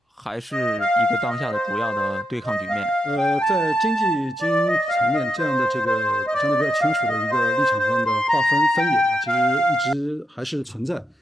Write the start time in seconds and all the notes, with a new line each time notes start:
0.52 D#5
0.80 F5
1.29 D#5
1.52 C5
2.46 D#5
2.70 F5
3.18 G5
3.41 A5
4.41 D5
4.67 D#5
4.89 F5
5.14 D#5
5.39 C5
5.86 C5
6.28 D#5
6.34 D5
6.59 D#5
6.81 F5
7.08 D#5
7.31 C5
7.79 C5
8.06 C6
8.29 A#5
8.78 G5
9.28 F5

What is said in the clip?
还是一个当下的主要的对抗局面。呃，在经济经营层面，这样的这个相对比较清楚的一个立场上的划分分野啊，其实一直还是存在。